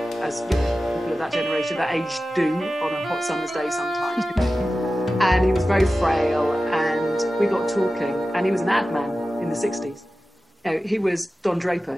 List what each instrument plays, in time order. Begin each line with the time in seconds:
Already playing: bassoon A#2, tonewheel organ A#3 D4 G#4, upright piano F4 G#4 D5
0.11 ride
0.50 bassoon A#2, tonewheel organ A#3 D4 G#4, upright piano F4 G#4 C5 D5, kick, crash, ride
1.33 tenor saxophone D4
1.75 tenor saxophone C4
2.60 tenor saxophone D4
3.04 tenor saxophone F4
3.48 tenor saxophone F4
4.37 bassoon B2, tonewheel organ C#4 D#4 A4, upright piano D#4 A4 C#5 D#5, kick, snare
4.60 high tom
4.85 upright piano G#5
5.08 mid tom
5.32 upright piano F#5, kick
5.56 floor tom
5.78 bassoon A#2, tonewheel organ A#3 D4 G#4, upright piano F4 G#4 C5, tenor saxophone A#4, kick, crash
5.82 upright piano D5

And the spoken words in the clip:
as you know people of that generation, that age do on a hot summer's day sometimes, you know. and he was very frail, and we got talking, and he was an ad man in the '60s. You know, he was Don Draper.